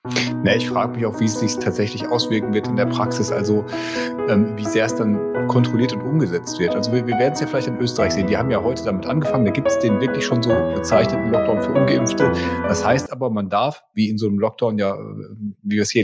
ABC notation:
X:1
M:3/4
L:1/16
Q:1/4=69
K:B
V:1 name="Grand piano"
z12 | z12 | B6 d2 f4 | e6 d2 c2 B2 |
c2 e2 d2 c2 _c2 =d2 |]
V:2 name="Grand piano"
B,, D B, F2 D B, F2 D B, F | B,, E B, G2 E B, G2 E B, G | B,, D B, F2 D B, F2 D B, F | E,, B, G, E2 B, G, E2 B, G, E |
E,, B, =G, E2 B, G, E =F,, _C _A, =D |]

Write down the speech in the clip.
Ne, ich frage mich auch, wie es sich tatsächlich auswirken wird in der Praxis. Also ähm, wie sehr es dann kontrolliert und umgesetzt wird. Also wir, wir werden es ja vielleicht in Österreich sehen. Die haben ja heute damit angefangen. Da gibt es den wirklich schon so bezeichneten Lockdown für Ungeimpfte. Das heißt aber, man darf, wie in so einem Lockdown ja, wie wir es hier